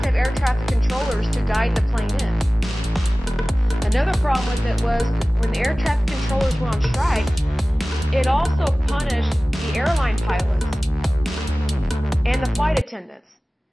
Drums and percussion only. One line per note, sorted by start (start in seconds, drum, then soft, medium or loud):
0.03 kick loud
0.03 closed hi-hat medium
0.25 cross-stick medium
0.25 closed hi-hat medium
0.37 kick medium
0.37 closed hi-hat medium
0.47 closed hi-hat medium
0.68 kick loud
0.68 open hi-hat medium
0.90 snare loud
0.90 closed hi-hat medium
1.01 cross-stick medium
1.11 closed hi-hat soft
1.33 closed hi-hat medium
1.55 closed hi-hat medium
1.76 kick loud
1.76 closed hi-hat medium
1.98 cross-stick medium
1.98 closed hi-hat soft
2.09 closed hi-hat medium
2.19 closed hi-hat medium
2.41 kick loud
2.41 open hi-hat medium
2.62 snare loud
2.62 closed hi-hat medium
2.84 closed hi-hat soft
2.96 kick loud
2.96 snare soft
3.06 closed hi-hat medium
3.27 cross-stick medium
3.27 closed hi-hat medium
3.39 cross-stick medium
3.49 kick loud
3.49 closed hi-hat medium
3.70 cross-stick medium
3.70 closed hi-hat medium
3.82 kick medium
3.82 closed hi-hat medium
3.92 closed hi-hat medium
4.13 kick loud
4.13 open hi-hat loud
4.35 snare loud
4.35 closed hi-hat medium
4.47 cross-stick medium
4.57 closed hi-hat medium
4.78 closed hi-hat medium
5.00 cross-stick medium
5.00 closed hi-hat medium
5.21 kick loud
5.21 closed hi-hat medium
5.43 cross-stick medium
5.43 closed hi-hat medium
5.55 closed hi-hat medium
5.65 closed hi-hat medium
5.86 kick loud
5.86 open hi-hat loud
6.08 snare loud
6.08 closed hi-hat medium
6.29 closed hi-hat medium
6.29 high tom medium
6.41 kick loud
6.41 snare soft
6.51 closed hi-hat medium
6.51 mid tom medium
6.63 mid tom medium
6.73 kick medium
6.73 closed hi-hat medium
6.84 cross-stick medium
6.84 mid tom medium
6.94 kick loud
6.94 closed hi-hat medium
6.94 crash medium
7.16 cross-stick medium
7.16 closed hi-hat medium
7.27 kick medium
7.27 closed hi-hat medium
7.37 closed hi-hat medium
7.59 kick loud
7.59 open hi-hat loud
7.81 snare loud
7.81 closed hi-hat medium
7.92 cross-stick medium
8.02 closed hi-hat medium
8.24 closed hi-hat medium
8.45 cross-stick medium
8.45 closed hi-hat medium
8.67 kick loud
8.67 closed hi-hat medium
8.88 cross-stick medium
8.88 closed hi-hat medium
9.00 closed hi-hat medium
9.10 closed hi-hat medium
9.32 kick loud
9.32 open hi-hat medium
9.53 snare loud
9.53 closed hi-hat medium
9.75 closed hi-hat medium
9.86 kick loud
9.86 snare soft
9.96 closed hi-hat medium
10.18 closed hi-hat medium
10.30 cross-stick medium
10.39 kick loud
10.39 closed hi-hat medium
10.61 cross-stick medium
10.61 closed hi-hat medium
10.73 kick medium
10.73 closed hi-hat medium
10.83 closed hi-hat medium
11.04 kick loud
11.04 open hi-hat medium
11.26 snare loud
11.26 closed hi-hat medium
11.37 cross-stick medium
11.47 closed hi-hat medium
11.69 closed hi-hat medium
11.91 cross-stick medium
11.91 closed hi-hat medium
12.12 kick loud
12.12 closed hi-hat medium
12.34 cross-stick medium
12.34 closed hi-hat medium
12.45 closed hi-hat medium
12.55 closed hi-hat medium
12.77 kick loud
12.77 open hi-hat medium